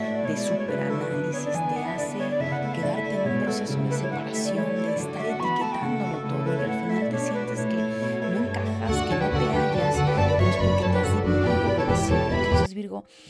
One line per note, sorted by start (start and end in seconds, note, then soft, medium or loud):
0.00 0.21 A2 soft
0.00 0.22 A2 medium
0.00 0.24 A3 soft
0.00 0.34 A3 soft
0.00 0.35 D4 soft
0.00 0.24 F#4 soft
0.00 0.35 F#4 soft
0.00 0.66 A4 soft
0.00 0.16 E5 medium
0.15 0.26 D5 medium
0.25 0.65 B2 soft
0.25 0.64 B2 soft
0.25 0.68 G#3 soft
0.25 1.09 E4 soft
0.25 0.36 C#5 medium
0.36 0.57 D5 medium
0.46 0.77 A3 soft
0.46 0.78 D4 soft
0.46 0.78 F#4 soft
0.58 0.69 C#5 medium
0.67 1.07 C#3 soft
0.67 1.08 C#3 soft
0.67 1.11 F#3 soft
0.67 1.10 A4 soft
0.67 0.91 B4 medium
0.90 1.05 A3 soft
0.90 1.06 D4 soft
0.90 1.06 F#4 soft
0.90 1.02 A4 medium
1.00 1.32 B4 medium
1.11 1.50 D3 soft
1.11 1.51 D3 medium
1.11 2.83 B3 medium
1.11 2.40 D4 soft
1.11 1.53 B4 soft
1.32 1.64 B3 soft
1.32 1.64 E4 soft
1.32 1.64 G#4 soft
1.32 1.38 C#5 medium
1.45 1.56 D5 medium
1.54 1.94 E3 medium
1.54 1.93 E3 soft
1.54 2.38 B4 soft
1.54 1.77 G#5 medium
1.76 2.07 B3 soft
1.76 2.07 E4 soft
1.76 2.07 G#4 soft
1.76 1.89 F#5 medium
1.87 1.96 E5 medium
1.97 2.37 D3 medium
1.97 2.36 D3 soft
1.97 2.03 D5 medium
2.19 2.34 B3 soft
2.19 2.35 E4 soft
2.19 2.35 G#4 soft
2.19 2.29 C#5 medium
2.30 2.42 D5 medium
2.40 2.79 C#3 soft
2.40 2.80 C#3 medium
2.40 3.24 E4 soft
2.40 3.26 A4 soft
2.40 2.53 E5 medium
2.52 2.75 F#5 medium
2.62 2.93 A3 soft
2.62 2.93 E4 soft
2.62 2.93 A4 soft
2.73 2.84 E5 medium
2.83 3.22 D3 soft
2.83 3.23 D3 medium
2.83 3.25 A3 medium
2.83 2.94 D5 medium
2.94 3.15 E5 medium
3.04 3.35 A3 soft
3.04 3.36 E4 soft
3.04 3.36 A4 soft
3.16 3.27 D5 medium
3.26 3.65 B2 soft
3.26 3.66 B2 medium
3.26 3.69 G#3 soft
3.26 3.69 F#4 soft
3.26 3.68 B4 medium
3.26 3.49 C#5 medium
3.47 3.63 A3 soft
3.47 3.63 E4 soft
3.47 3.58 A4 medium
3.47 3.63 A4 soft
3.68 4.07 C#3 soft
3.68 4.09 C#3 medium
3.68 4.12 G3 medium
3.68 4.53 E4 medium
3.68 4.11 A4 medium
3.90 4.21 A3 soft
3.90 4.21 G4 soft
3.90 4.21 A4 soft
3.90 3.95 B4 medium
4.01 4.11 C#5 medium
4.11 4.50 D3 soft
4.11 4.52 D3 medium
4.11 4.53 A3 medium
4.11 4.54 G4 medium
4.11 4.17 F#5 medium
4.33 4.64 A3 soft
4.33 4.64 G4 soft
4.33 4.64 A4 soft
4.33 4.38 E5 medium
4.45 4.54 D5 medium
4.54 4.93 E3 soft
4.54 4.94 E3 medium
4.54 4.96 A3 soft
4.54 4.97 E4 soft
4.54 4.96 A4 medium
4.54 4.89 C#5 medium
4.54 4.59 D5 medium
4.76 4.91 A3 soft
4.76 4.92 G4 soft
4.76 4.92 A4 soft
4.87 4.98 D5 medium
4.97 5.37 D3 medium
4.97 5.36 D3 soft
4.97 5.39 D4 medium
4.97 5.83 F#4 medium
4.97 5.81 A4 medium
5.18 5.33 A3 soft
5.18 5.49 F#4 soft
5.18 5.49 A4 soft
5.18 5.31 E5 medium
5.29 5.41 F#5 medium
5.40 5.78 E3 soft
5.40 5.79 E3 medium
5.40 5.82 B3 soft
5.40 5.45 C#6 medium
5.44 5.62 B5 medium
5.61 5.77 A3 soft
5.61 5.92 F#4 soft
5.61 5.93 A4 soft
5.61 5.74 A5 medium
5.72 5.83 G5 medium
5.82 6.21 C#3 soft
5.82 6.22 C#3 medium
5.82 6.25 A3 soft
5.82 6.25 F#4 medium
5.82 6.25 A4 soft
5.82 6.15 F#5 medium
6.04 6.19 A3 soft
6.04 6.19 F#4 soft
6.04 6.20 A4 soft
6.14 6.48 A4 medium
6.25 6.64 C#3 soft
6.25 6.65 C#3 medium
6.25 7.08 A3 medium
6.25 7.08 E4 medium
6.25 7.07 A4 medium
6.46 6.78 A3 soft
6.46 6.78 E4 soft
6.46 6.78 A4 soft
6.46 6.57 B4 medium
6.58 6.67 C#5 medium
6.67 7.08 A2 soft
6.67 7.11 A2 soft
6.67 6.91 F#5 medium
6.89 7.05 A3 soft
6.89 7.06 E4 soft
6.89 7.06 A4 soft
6.89 7.03 E5 medium
7.01 7.11 D5 medium
7.11 7.52 B2 soft
7.11 7.56 B2 soft
7.11 7.56 D4 soft
7.11 7.56 D4 medium
7.11 7.56 F#4 soft
7.11 7.33 C#5 medium
7.33 7.49 D4 soft
7.33 7.50 F#4 soft
7.33 7.45 B4 medium
7.46 7.55 B4 medium
7.55 7.96 A2 soft
7.55 8.00 A2 medium
7.55 8.65 A3 medium
7.55 7.95 E4 soft
7.55 8.65 A4 soft
7.55 8.63 C#5 medium
7.77 8.09 A3 soft
7.77 8.09 E4 soft
7.77 8.09 A4 soft
7.99 8.39 B2 soft
7.99 8.43 B2 soft
7.99 8.10 E4 medium
8.11 8.22 F#4 soft
8.21 8.53 A3 soft
8.21 8.54 E4 soft
8.21 8.54 A4 soft
8.21 8.44 B4 medium
8.43 8.86 G2 soft
8.43 8.83 G2 soft
8.43 8.55 A4 soft
8.56 8.66 G4 soft
8.65 8.81 A3 soft
8.65 8.81 E4 soft
8.65 8.86 F#4 medium
8.65 8.82 A4 soft
8.83 10.11 A3 medium
8.83 10.11 D4 medium
8.83 10.12 F#4 soft
8.87 8.95 D2 medium
8.87 9.07 D3 medium
8.87 8.96 D3 medium
8.87 9.08 F#4 medium
8.87 8.98 F#4 medium
8.87 8.94 A4 medium
8.87 9.08 F#5 loud
8.98 9.09 D4 soft
9.09 9.17 D2 medium
9.09 9.28 D3 medium
9.09 9.17 D3 medium
9.09 9.20 F#4 medium
9.09 9.20 A4 medium
9.09 9.22 C#5 medium
9.09 9.14 A5 medium
9.20 9.31 D4 soft
9.20 9.31 G4 medium
9.20 9.31 B4 medium
9.20 9.25 G5 medium
9.31 9.39 D2 medium
9.31 9.50 D3 medium
9.31 9.39 D3 medium
9.31 9.41 F#4 medium
9.31 9.52 F#4 medium
9.31 9.37 B4 medium
9.31 9.52 F#5 medium
9.36 9.52 A4 medium
9.41 9.52 D4 medium
9.52 9.61 D2 medium
9.52 9.71 D3 medium
9.52 9.61 D3 medium
9.52 9.63 F#4 medium
9.52 9.74 G4 medium
9.52 9.76 B4 medium
9.52 9.74 G5 medium
9.63 9.74 D4 soft
9.73 9.82 D2 medium
9.73 9.93 D3 medium
9.73 9.82 D3 medium
9.73 9.84 F#4 medium
9.73 9.95 A4 medium
9.73 9.95 D5 medium
9.73 9.95 A5 loud
9.85 9.95 D4 medium
9.95 10.04 D2 medium
9.95 10.14 D3 medium
9.95 10.03 D3 medium
9.95 10.06 F#4 medium
9.95 10.06 A4 medium
9.95 10.06 F#5 medium
10.06 10.17 D4 medium
10.06 10.17 G4 medium
10.06 10.19 B4 medium
10.06 10.17 G5 medium
10.12 11.39 A3 soft
10.12 11.40 D4 medium
10.12 11.41 F#4 medium
10.16 10.25 F#1 medium
10.16 10.36 F#2 medium
10.16 10.25 F#2 medium
10.16 10.27 F#4 medium
10.16 10.28 A4 medium
10.16 10.28 D5 medium
10.16 10.27 A5 loud
10.28 10.39 D4 medium
10.28 10.38 B4 medium
10.28 10.40 D5 medium
10.28 10.32 B5 medium
10.38 10.47 F#1 medium
10.38 10.58 F#2 medium
10.38 10.47 F#2 medium
10.38 10.49 F#4 medium
10.38 10.60 C#5 medium
10.38 10.62 E5 medium
10.38 10.59 C#6 medium
10.50 10.60 D4 medium
10.60 10.68 F#1 medium
10.60 10.68 F#2 medium
10.60 10.79 F#2 medium
10.60 10.70 F#4 medium
10.60 10.68 B4 medium
10.60 10.81 D5 medium
10.60 10.81 B5 loud
10.71 10.82 D4 medium
10.81 10.90 F#1 medium
10.81 11.01 F#2 medium
10.81 10.90 F#2 medium
10.81 10.92 F#4 medium
10.81 10.92 A4 medium
10.81 10.86 C#5 medium
10.81 10.92 A5 medium
10.92 11.03 D4 medium
10.92 11.03 G4 medium
10.92 11.05 B4 medium
10.92 11.03 G5 medium
11.03 11.11 F#1 medium
11.03 11.11 F#2 medium
11.03 11.22 F#2 medium
11.03 11.13 F#4 medium
11.03 11.11 F#4 medium
11.03 11.24 A4 medium
11.03 11.11 F#5 medium
11.14 11.24 D4 medium
11.24 11.33 F#1 medium
11.24 11.43 F#2 medium
11.24 11.33 F#2 medium
11.24 11.46 D4 medium
11.24 11.35 F#4 medium
11.24 11.48 F#4 medium
11.24 11.45 D5 medium
11.35 11.46 D4 medium
11.41 12.66 B3 soft
11.41 12.66 E4 medium
11.41 12.66 G4 soft
11.45 11.53 E1 medium
11.45 11.65 E2 medium
11.45 11.54 E2 medium
11.45 11.55 G4 medium
11.45 11.67 G4 medium
11.45 11.67 B4 medium
11.45 11.67 G5 loud
11.56 11.67 E4 soft
11.67 11.75 E1 medium
11.67 11.75 E2 medium
11.67 11.86 E2 medium
11.67 11.78 G4 medium
11.67 11.71 B4 medium
11.67 11.78 D5 medium
11.67 11.78 B5 medium
11.77 11.88 E4 medium
11.77 11.88 A4 medium
11.77 11.83 C#5 medium
11.77 11.82 A5 medium
11.87 11.96 E1 medium
11.87 11.96 E2 medium
11.87 12.08 E2 medium
11.87 11.98 G4 medium
11.87 12.10 G4 medium
11.87 11.95 B4 medium
11.87 12.09 G5 loud
11.99 12.10 E4 medium
12.09 12.18 E1 medium
12.09 12.17 E2 medium
12.09 12.29 E2 medium
12.09 12.20 G4 medium
12.09 12.31 A4 medium
12.09 12.33 C#5 medium
12.09 12.31 A5 medium
12.21 12.31 E4 medium
12.31 12.39 E1 medium
12.31 12.39 E2 medium
12.31 12.50 E2 medium
12.31 12.41 G4 medium
12.31 12.52 B4 medium
12.31 12.52 E5 medium
12.31 12.52 B5 loud
12.42 12.53 E4 medium
12.52 12.60 E1 medium
12.52 12.66 E2 medium
12.52 12.60 E2 medium
12.52 12.63 G4 medium
12.52 12.65 B4 medium
12.52 12.63 G5 medium
12.63 12.66 A4 medium